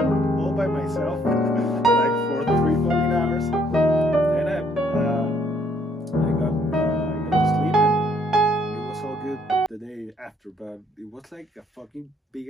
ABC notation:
X:1
M:4/4
L:1/16
Q:"Swing" 1/4=100
K:Bbmix
V:1 name="Grand piano"
z4 A2 c3 z3 [Bb]4 | [Gg]2 [Ff]4 [Gg]2 [Ee]2 [Dd]4 [_D_d]2- | [_D_d]6 z6 [Ee]4 | [_G_g]2 [Aa]4 [Aa]8 [Gg]2 |]
V:2 name="Grand piano" clef=bass
[F,,E,A,G]8 [B,,A,^CD^F]8 | [E,,B,,G,F]8 [E,F,G]8 | [B,,_F,A,_D]8 [E,,_D,F,G,]8 | [A,,E,_C_G]16 |]